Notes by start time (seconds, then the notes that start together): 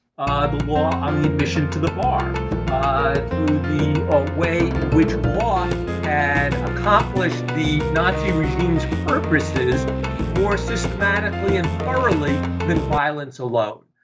0.27 A#1, high bongo, high conga, high timbale, claves
0.44 A#3 A#4, high bongo, high conga
0.59 high bongo, high conga, high timbale
0.75 F2 C4 C5, high bongo
0.91 high bongo, high conga, high timbale, claves
1.07 F3 F4, high conga
1.23 F2 A#3 A#4, high bongo, low bongo, high conga, high timbale, low timbale
1.39 high bongo, high conga, high timbale, claves
1.55 F3 F4, high bongo, high conga
1.72 high bongo, high conga, high timbale
1.87 A3 A4, high bongo, high conga, high timbale, claves
2.03 C2, high bongo, high conga
2.18 F3 F4, high bongo, high conga, high timbale
2.34 A3 A4, high conga, high timbale, claves
2.51 A#1, high bongo, low bongo, high conga, low timbale
2.67 F4 F5, high bongo, high conga, high timbale
2.83 high bongo, high conga, high timbale, claves
2.98 A#3 A#4, high bongo, high conga
3.15 high bongo, high conga, high timbale
3.31 F2 C4 C5, high bongo
3.47 high bongo, high conga, high timbale, claves
3.63 F3 F4, high conga
3.79 F2 A#3 A#4, high bongo, low bongo, high conga, high timbale, low timbale
3.95 high bongo, high conga, high timbale, claves
4.12 F3 F4, high bongo, high conga
4.27 high bongo, high conga, high timbale
4.43 A3 A4, high bongo, high conga, high timbale, claves
4.59 C2, high bongo, high conga, high timbale
4.71 high timbale
4.75 F3 F4, high bongo, high conga
4.82 high timbale
4.92 A3 A4, low conga, low timbale, claves
5.02 low timbale
5.08 A#1, high bongo, low bongo
5.13 low timbale
5.24 F4 F5, high bongo, low conga, low timbale
5.34 low timbale
5.39 high bongo, high conga, high timbale, long guiro, claves
5.56 F3 F4, high bongo, high conga
5.71 high bongo, high conga, high timbale, short guiro
5.87 F2 G#3 G#4, high bongo, short guiro
6.03 high bongo, high conga, high timbale, long guiro, claves
6.19 F4 F5, high conga
6.35 B1, high bongo, low bongo, high conga, high timbale, short guiro
6.51 B3 B4, high bongo, high conga, high timbale, short guiro, claves
6.67 F3 F4, high bongo, high conga, long guiro
6.83 high bongo, high conga, high timbale
6.99 B3 B4, high bongo, high conga, high timbale, short guiro, claves
7.15 B2 D4 D5, high bongo, high conga, short guiro
7.32 high bongo, high conga, high timbale, long guiro
7.48 B3 B4, high conga, high timbale, claves
7.63 C2, high bongo, low bongo, high conga, short guiro
7.79 A#3 A#4, high bongo, high conga, high timbale, short guiro
7.96 high bongo, high conga, high timbale, long guiro, claves
8.11 D#3 D#4, high bongo, high conga
8.28 high bongo, high conga, high timbale, short guiro
8.43 C2 F#3 F#4, high bongo, short guiro
8.59 high bongo, high conga, high timbale, long guiro, claves
8.76 D#4 D#5, high conga
8.91 F2, high bongo, low bongo, high conga, high timbale, short guiro
9.07 A3 A4, high bongo, high conga, high timbale, short guiro, claves
9.24 D#3 D#4, high bongo, high conga, long guiro
9.40 high bongo, high conga, high timbale
9.56 A3 A4, high bongo, high conga, high timbale, short guiro, claves
9.71 C2 C4 C5, high bongo, high conga, short guiro
9.88 high bongo, high conga, high timbale, long guiro
10.03 A3 A4, high conga, high timbale, claves
10.19 A#1, low bongo, high conga, short guiro
10.36 A#3 A#4, low bongo, high conga, high timbale, short guiro
10.52 high bongo, high conga, high timbale, long guiro, claves
10.68 F3 F4, high bongo, high conga
10.84 high bongo, high conga, high timbale, short guiro
10.99 F2 G#3 G#4, high bongo, short guiro
11.16 high bongo, high conga, high timbale, long guiro, claves
11.32 F4 F5, high conga
11.48 F2, high bongo, low bongo, high conga, high timbale, low timbale, short guiro
11.64 A3 A4, high bongo, high conga, high timbale, short guiro, claves
11.79 D#3 D#4, high bongo, high conga, long guiro
11.96 high bongo, high conga, high timbale
12.11 A3 A4, high bongo, high conga, high timbale, short guiro, claves
12.27 F2 C4 C5, high bongo, high conga, short guiro
12.43 high bongo, high conga, high timbale
12.59 A3 A4, high conga, high timbale, claves
12.75 C2, high bongo, low bongo, high conga, low timbale, short guiro
12.91 A#3 A#4, high bongo, high conga, high timbale, short guiro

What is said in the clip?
uh, the law on the admission to the bar, uh, through the uh, way in which law can accomplish the Nazi regime's purposes more systematically and thoroughly than violence alone.